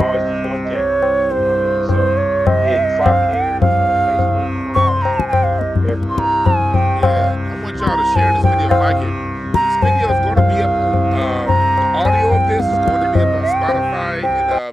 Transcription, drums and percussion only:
0.00 tabla ke medium
0.14 tabla tin medium
0.44 tabla na medium
0.74 tabla tin medium
1.03 tabla na medium
1.32 tabla tin medium
1.89 tabla tin medium
1.89 tabla ge medium
2.47 tabla na medium
2.47 tabla ge medium
2.76 tabla te medium
3.06 tabla na medium
3.06 tabla ge medium
3.34 tabla te medium
3.62 tabla tin loud
3.62 tabla ge medium
4.19 tabla tin medium
4.19 tabla ge medium
4.76 tabla tin medium
4.76 tabla ge medium
5.05 tabla na medium
5.19 tabla ke medium
5.33 tabla na medium
5.33 tabla ge medium
5.61 tabla te medium
5.76 tabla ge medium
5.89 tabla te medium
6.03 tabla te medium
6.18 tabla ke medium
6.46 tabla tin medium
6.46 tabla ge medium
6.74 tabla tin medium
6.74 tabla ge medium
7.03 tabla na medium
7.03 tabla ge medium
7.87 tabla ke medium
8.16 tabla tin medium
8.16 tabla ge medium
8.44 tabla tin medium
8.44 tabla ge medium
8.71 tabla na loud
8.71 tabla ge medium
9.54 tabla ke medium
9.82 tabla tin medium
9.82 tabla ge medium
10.09 tabla tin medium
10.09 tabla ge medium
10.37 tabla tin loud
10.37 tabla ge medium
10.94 tabla tin medium
10.94 tabla ge medium
11.22 tabla na medium
11.49 tabla tin medium
11.49 tabla ge medium
11.78 tabla na medium
12.05 tabla na medium
12.05 tabla ge medium
12.32 tabla ge soft
12.60 tabla te medium
12.73 tabla te medium
12.88 tabla ke medium
13.01 tabla te medium
13.15 tabla tin medium
13.15 tabla ge medium
13.69 tabla tin medium
14.24 tabla tin medium
14.51 tabla na medium

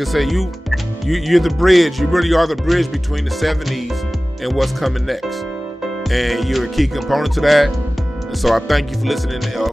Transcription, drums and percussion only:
0.06 closed hi-hat medium
0.30 kick loud
0.30 closed hi-hat medium
0.54 closed hi-hat medium
0.66 kick medium
0.78 snare medium
0.78 clap loud
0.78 closed hi-hat medium
1.02 kick medium
1.02 closed hi-hat medium
1.26 closed hi-hat medium
1.50 kick medium
1.50 closed hi-hat medium
1.63 closed hi-hat soft
1.74 snare medium
1.74 clap loud
1.74 closed hi-hat medium
1.98 closed hi-hat medium
2.22 kick loud
2.22 closed hi-hat medium
2.46 closed hi-hat medium
2.58 kick medium
2.70 snare medium
2.70 clap loud
2.70 closed hi-hat medium
2.94 kick medium
2.94 closed hi-hat medium
3.18 closed hi-hat loud
3.42 kick loud
3.42 closed hi-hat medium
3.55 closed hi-hat soft
3.66 snare medium
3.66 clap loud
3.66 closed hi-hat medium
3.90 closed hi-hat medium
4.14 kick loud
4.14 closed hi-hat medium
4.38 closed hi-hat medium
4.50 kick loud
4.62 snare medium
4.62 clap loud
4.62 closed hi-hat medium
4.86 kick loud
4.86 closed hi-hat medium
4.99 closed hi-hat medium
6.06 kick loud
6.06 closed hi-hat medium
6.06 crash loud
6.30 closed hi-hat medium
6.42 kick loud
6.54 snare medium
6.54 clap loud
6.54 closed hi-hat medium
6.78 kick loud
6.78 closed hi-hat medium
7.02 closed hi-hat medium
7.26 kick loud
7.26 closed hi-hat medium
7.39 closed hi-hat medium
7.50 snare medium
7.50 clap loud
7.50 closed hi-hat medium
7.74 closed hi-hat medium
7.98 kick loud
7.98 closed hi-hat medium
8.22 closed hi-hat medium
8.34 kick medium
8.46 snare medium
8.46 clap loud
8.46 closed hi-hat medium
8.70 kick loud
8.70 closed hi-hat medium
8.94 closed hi-hat medium
9.18 kick loud
9.18 closed hi-hat medium
9.31 closed hi-hat soft
9.42 snare medium
9.42 clap loud
9.42 closed hi-hat loud

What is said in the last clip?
I say, you you you're the bridge. You really are the bridge between the '70s and what's coming next, and you're a key component to that. And so I thank you for listening, uh,